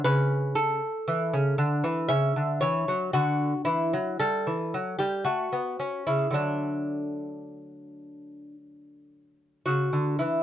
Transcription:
0.04 0.80 C#3 loud
0.04 0.55 B4 loud
0.55 2.06 A4 loud
1.08 1.33 E3 medium
1.33 1.58 C#3 medium
1.58 1.83 D3 medium
1.84 2.09 E3 medium
2.08 2.35 C#3 medium
2.08 2.59 E5 loud
2.36 2.61 D3 medium
2.61 2.87 E3 medium
2.61 3.11 C#5 loud
2.88 3.13 F#3 medium
3.13 3.52 D3 medium
3.13 3.64 F#4 loud
3.65 3.93 E3 medium
3.65 4.18 E4 loud
3.93 4.20 F#3 medium
4.19 4.47 G3 medium
4.19 4.97 A4 loud
4.47 4.73 E3 medium
4.74 4.99 F#3 medium
4.99 5.26 G3 medium
4.99 5.27 G4 medium
5.25 5.52 A3 medium
5.25 6.04 F#4 medium
5.53 5.79 B3 medium
5.80 6.07 C#4 medium
6.07 6.30 C#3 medium
6.07 6.34 E4 medium
6.31 9.60 D3 medium
6.31 9.61 F#3 soft
6.31 9.62 A3 medium
6.31 8.52 D4 medium
9.66 9.92 C#3 medium
9.66 10.18 F#4 medium
9.93 10.19 D3 medium
10.19 10.43 E3 medium
10.19 10.43 E4 medium

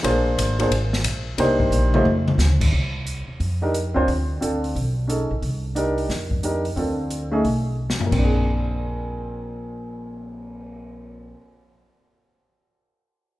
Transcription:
0.03 0.37 A#1 medium
0.03 0.54 A#3 medium
0.03 0.55 D4 medium
0.03 0.55 F4 medium
0.03 0.55 G#4 medium
0.03 0.55 C5 medium
0.03 kick soft
0.03 ride medium
0.38 0.70 G#1 medium
0.38 kick soft
0.38 hi-hat pedal medium
0.38 ride medium
0.59 0.70 A#3 medium
0.59 0.70 D4 medium
0.59 0.70 F4 medium
0.59 0.71 G#4 medium
0.59 0.71 C5 medium
0.59 ride soft
0.71 1.04 G#1 medium
0.71 kick soft
0.71 ride medium
0.93 snare soft
1.04 1.37 A#1 medium
1.04 kick soft
1.04 hi-hat pedal medium
1.04 ride medium
1.38 1.70 C2 medium
1.38 1.89 A#3 medium
1.38 1.89 D4 medium
1.38 1.90 D#4 medium
1.38 1.90 G4 medium
1.38 1.90 C5 medium
1.38 kick soft
1.38 ride medium
1.60 kick medium
1.71 2.04 A#1 medium
1.71 hi-hat pedal medium
1.71 mid tom soft
1.94 2.05 A3 medium
1.94 2.05 D#4 medium
1.94 2.05 F4 medium
1.94 2.05 G4 medium
1.94 2.05 C5 medium
1.94 mid tom medium
2.04 2.37 F2 medium
2.04 mid tom medium
2.28 mid tom medium
2.38 2.71 D2 medium
2.38 snare medium
2.38 hi-hat pedal medium
2.61 kick medium
2.61 crash medium
2.73 3.24 C2 medium
2.73 kick soft
3.07 closed hi-hat medium
3.28 muted upright bass stroke soft
3.40 3.92 F2 medium
3.40 kick soft
3.40 open hi-hat soft
3.62 3.73 D4 medium
3.62 3.73 D#4 medium
3.62 3.73 G4 medium
3.62 3.73 A#4 medium
3.74 closed hi-hat medium
3.94 4.07 C#2 medium
3.94 4.06 C4 medium
3.94 4.06 D4 medium
3.94 4.07 F4 medium
3.94 4.07 C5 medium
4.08 4.39 D2 medium
4.08 kick soft
4.08 open hi-hat soft
4.41 4.73 D2 medium
4.41 4.75 C4 medium
4.41 4.75 D4 soft
4.41 4.75 F4 soft
4.41 4.76 A4 medium
4.41 closed hi-hat soft
4.64 open hi-hat soft
4.76 5.27 B1 medium
4.76 kick soft
4.76 open hi-hat soft
5.08 5.28 C#4 medium
5.08 5.28 D#4 soft
5.08 5.28 G#4 medium
5.08 5.28 A4 medium
5.08 closed hi-hat medium
5.31 5.42 A1 medium
5.42 6.06 C2 medium
5.42 kick soft
5.42 open hi-hat soft
5.75 6.09 D4 medium
5.75 6.10 D#4 medium
5.75 6.10 G4 medium
5.75 6.10 A#4 medium
5.75 closed hi-hat medium
5.98 open hi-hat soft
6.09 6.73 F2 medium
6.09 kick soft
6.09 snare soft
6.09 open hi-hat soft
6.31 kick soft
6.43 6.63 D4 medium
6.43 6.63 D#4 soft
6.43 6.63 G4 medium
6.43 6.64 A#4 medium
6.43 closed hi-hat soft
6.65 open hi-hat soft
6.76 7.41 D2 medium
6.76 7.28 C4 medium
6.76 7.28 D4 soft
6.76 7.29 F4 soft
6.76 7.29 A4 medium
6.76 kick soft
6.76 open hi-hat soft
7.11 closed hi-hat medium
7.31 7.43 A3 medium
7.31 7.43 C#4 medium
7.31 7.43 D#4 medium
7.31 7.43 G#4 medium
7.44 7.96 B1 medium
7.44 kick soft
7.44 open hi-hat soft
7.90 snare medium
7.99 11.24 A#2 medium
7.99 muted upright bass stroke soft
7.99 floor tom medium
8.05 11.30 A#3 medium
8.12 11.33 A#1 medium
8.12 11.37 C4 medium
8.12 kick medium
8.12 crash medium
8.18 11.42 D4 medium
8.24 11.49 G#4 medium
8.34 cymbal swell soft

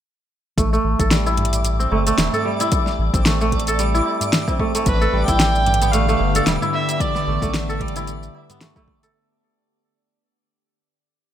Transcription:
0.57 0.79 A1 loud
0.57 0.72 A3 medium
0.57 9.16 D5 medium
0.57 kick loud
0.57 closed hi-hat medium
0.57 shaker soft
0.73 1.91 A3 loud
0.73 shaker soft
0.84 0.96 A1 medium
0.84 tabla tin soft
0.99 1.87 A1 medium
0.99 2.32 A4 medium
0.99 kick medium
0.99 closed hi-hat soft
0.99 shaker medium
1.11 2.44 G3 medium
1.11 snare loud
1.11 closed hi-hat medium
1.11 shaker soft
1.26 2.60 E4 medium
1.26 tabla tin soft
1.26 shaker soft
1.37 closed hi-hat soft
1.37 tabla ge medium
1.45 closed hi-hat soft
1.53 closed hi-hat soft
1.53 tabla na soft
1.53 shaker medium
1.65 closed hi-hat medium
1.65 shaker medium
1.80 3.14 C4 medium
1.80 shaker soft
1.91 2.13 G1 medium
1.91 2.06 A3 medium
1.91 tabla na medium
1.91 tabla tin soft
2.07 3.26 A3 loud
2.07 closed hi-hat soft
2.07 shaker medium
2.18 2.30 E1 medium
2.18 snare loud
2.18 closed hi-hat medium
2.18 tabla na medium
2.18 shaker medium
2.33 3.65 A4 medium
2.33 tabla ge medium
2.33 shaker soft
2.45 3.78 G3 medium
2.45 tabla na medium
2.45 tabla tin soft
2.60 3.94 E4 medium
2.60 closed hi-hat soft
2.60 tabla na medium
2.60 shaker medium
2.72 kick loud
2.72 closed hi-hat medium
2.72 shaker medium
2.87 snare soft
2.87 shaker soft
2.99 3.10 A1 medium
3.14 4.01 A1 medium
3.14 4.48 C4 medium
3.14 kick loud
3.14 closed hi-hat soft
3.14 shaker medium
3.26 3.41 A3 medium
3.26 snare loud
3.26 closed hi-hat medium
3.26 shaker medium
3.41 4.59 A3 medium
3.41 shaker soft
3.52 kick medium
3.52 closed hi-hat soft
3.60 closed hi-hat soft
3.67 5.00 A4 loud
3.67 closed hi-hat soft
3.67 tabla na soft
3.67 shaker medium
3.79 4.91 G3 medium
3.79 closed hi-hat medium
3.79 shaker medium
3.94 5.28 E4 medium
3.94 shaker soft
4.05 tabla na medium
4.21 closed hi-hat soft
4.21 tabla ge medium
4.21 shaker medium
4.33 snare loud
4.33 closed hi-hat medium
4.33 shaker medium
4.48 5.88 C4 medium
4.48 kick medium
4.48 tabla na medium
4.48 shaker soft
4.60 4.74 A3 medium
4.60 kick medium
4.75 5.93 A3 loud
4.75 closed hi-hat soft
4.75 tabla na medium
4.75 shaker medium
4.86 5.07 A1 loud
4.86 9.11 D3 medium
4.86 9.11 B3 medium
4.86 9.11 G4 medium
4.86 5.25 B4 loud
4.86 kick loud
4.86 closed hi-hat medium
4.86 shaker medium
5.01 6.33 A4 loud
5.01 shaker soft
5.13 5.24 A1 medium
5.13 6.46 G3 medium
5.13 tabla tin soft
5.27 6.16 A1 medium
5.27 6.62 E4 medium
5.27 5.93 G5 loud
5.27 kick loud
5.27 closed hi-hat soft
5.27 shaker medium
5.40 snare loud
5.40 closed hi-hat medium
5.40 shaker medium
5.55 shaker soft
5.66 closed hi-hat soft
5.66 tabla ge medium
5.74 closed hi-hat soft
5.82 7.15 B3 medium
5.82 closed hi-hat soft
5.82 tabla na soft
5.82 shaker medium
5.92 6.08 A3 medium
5.92 6.46 F5 loud
5.92 closed hi-hat medium
5.92 shaker medium
6.09 7.27 A3 medium
6.09 shaker soft
6.19 6.41 G1 loud
6.19 tabla na medium
6.19 tabla tin soft
6.35 7.67 A4 loud
6.35 closed hi-hat soft
6.35 shaker medium
6.47 6.58 E1 medium
6.47 7.80 G3 medium
6.47 snare loud
6.47 closed hi-hat medium
6.47 tabla na medium
6.47 shaker medium
6.61 7.96 E4 medium
6.61 tabla ge medium
6.61 shaker soft
6.73 7.03 E5 loud
6.73 tabla na medium
6.73 tabla tin soft
6.88 closed hi-hat soft
6.88 tabla na medium
6.88 shaker medium
7.00 7.55 D5 loud
7.00 kick loud
7.00 closed hi-hat medium
7.00 shaker medium
7.15 8.50 B3 medium
7.15 snare soft
7.15 shaker soft
7.27 7.39 A1 loud
7.27 7.42 A3 medium
7.42 8.30 A1 medium
7.42 8.61 A3 medium
7.42 kick loud
7.42 closed hi-hat soft
7.42 shaker medium
7.54 snare loud
7.54 closed hi-hat medium
7.54 shaker medium
7.69 9.01 A4 loud
7.69 tabla tin soft
7.69 shaker soft
7.81 9.20 G3 medium
7.81 kick medium
7.81 closed hi-hat soft
7.88 closed hi-hat soft
7.96 9.53 E4 loud
7.96 closed hi-hat soft
7.96 tabla na soft
7.96 shaker medium
8.07 closed hi-hat soft
8.07 shaker medium
8.23 shaker soft
8.35 tabla na medium
8.50 10.36 B3 medium
8.50 closed hi-hat soft
8.50 tabla ge medium
8.50 shaker medium
8.61 8.76 A3 medium
8.61 snare loud
8.61 closed hi-hat medium
8.61 shaker medium
8.76 10.76 A3 medium
8.76 kick loud
8.76 tabla na medium
8.76 shaker soft
8.88 kick medium
9.03 10.35 A4 loud
9.03 closed hi-hat soft
9.03 tabla na medium
9.03 shaker medium

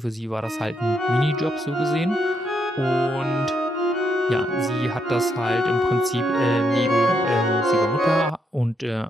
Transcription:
0.42 0.65 D#4 medium
0.79 0.96 F4 medium
0.98 1.21 F#4 medium
1.35 1.58 D#4 medium
1.72 1.95 F4 medium
2.09 2.32 F#4 medium
2.46 2.69 G#4 medium
2.83 3.06 F4 medium
3.19 3.68 D#4 medium
3.75 3.92 F4 medium
3.94 4.42 F#4 medium
4.49 4.66 C#4 medium
4.68 4.91 D#4 medium
5.05 5.28 F4 medium
5.42 6.06 F#4 medium
6.16 6.79 C#4 medium
6.34 6.57 A#4 medium
6.71 6.86 C5 medium
6.89 7.05 F4 medium
6.89 7.11 C#5 medium
7.07 7.23 F#4 medium
7.25 7.41 G#4 medium
7.25 7.48 A#4 medium
7.43 7.59 F#4 medium
7.61 7.85 F4 medium
7.61 7.84 C5 medium
7.98 8.21 D#4 medium
7.98 8.21 C#5 medium

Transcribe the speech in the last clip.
Für sie war das halt ein Minijob so gesehen. Und ja, sie hat das halt im Prinzip äh, neben, äh, sie war Mutter und äh,